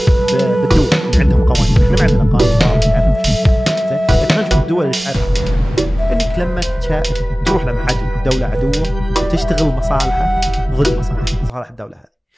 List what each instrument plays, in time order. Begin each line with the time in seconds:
Already playing: analog synth pad F#3 G3 A4, ney B4
0.07 kick
0.28 closed hi-hat
0.39 closed hi-hat
0.70 wobble bass D1, synth stab E4 F#4 G4 B4, kick, open hi-hat
0.92 snare
1.13 wobble bass B1, closed hi-hat
1.55 wobble bass E1, open hi-hat
1.76 wobble bass E1, ney B4, kick
1.97 closed hi-hat
2.08 closed hi-hat
2.39 wobble bass D1, synth stab E4 F#4 G4 B4, ney D5, open hi-hat
2.61 wobble bass E1, ney D#5, snare
2.72 ney E5
2.82 closed hi-hat
3.03 wobble bass G1
3.24 wobble bass E1, open hi-hat
3.45 ney E5, kick
3.66 snare, closed hi-hat
3.77 closed hi-hat
4.09 wobble bass D1, synth stab E4 F#4 G4 B4, kick, open hi-hat
4.30 snare
4.51 wobble bass G1, synth stab E4 F#4 G4 B4, closed hi-hat
4.93 open hi-hat
5.14 wobble bass E1, analog synth pad G3 F#4 E5, synth texture G3 B4, ney B4, impact
5.35 closed hi-hat
5.46 closed hi-hat
5.77 synth stab E4 F#4 G4 B4, ney D5, closed hi-hat
5.98 ney E5
6.20 closed hi-hat
6.41 ney C5
6.62 ney C5, closed hi-hat
6.83 ney B4
7.04 closed hi-hat
7.15 closed hi-hat
7.46 synth stab E4 F#4 G4 B4, closed hi-hat
7.89 closed hi-hat
8.31 closed hi-hat
8.52 synth texture E4, ney B4
8.73 closed hi-hat
8.85 closed hi-hat
9.16 synth stab E4 F#4 G4 B4, ney D5, closed hi-hat
9.37 ney F#5
9.42 ney E5
9.58 closed hi-hat
9.79 ney E5
10.00 ney F#5, closed hi-hat
10.43 closed hi-hat
10.54 closed hi-hat
10.85 synth stab E4 F#4 G4 B4, closed hi-hat
11.27 closed hi-hat